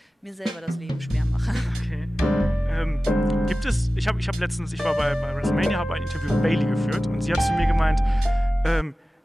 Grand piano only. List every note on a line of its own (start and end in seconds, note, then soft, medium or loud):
2.20 2.39 D3 medium
2.20 2.39 G3 medium
2.20 2.40 G#3 medium
2.20 2.40 C4 medium
2.20 3.01 D5 medium
3.06 3.45 D3 medium
3.06 3.45 G3 medium
3.06 3.45 G#3 medium
3.06 3.45 C4 medium
3.06 3.67 C5 medium
4.79 5.61 D5 medium
5.43 5.62 D3 medium
5.43 5.62 G3 soft
5.43 5.63 G#3 soft
5.43 5.63 C4 medium
5.66 6.26 C5 medium
6.30 8.11 D3 medium
6.30 8.11 G3 soft
6.30 8.11 G#3 medium
6.30 8.12 C4 medium
7.38 8.20 G5 loud
8.25 8.82 F5 medium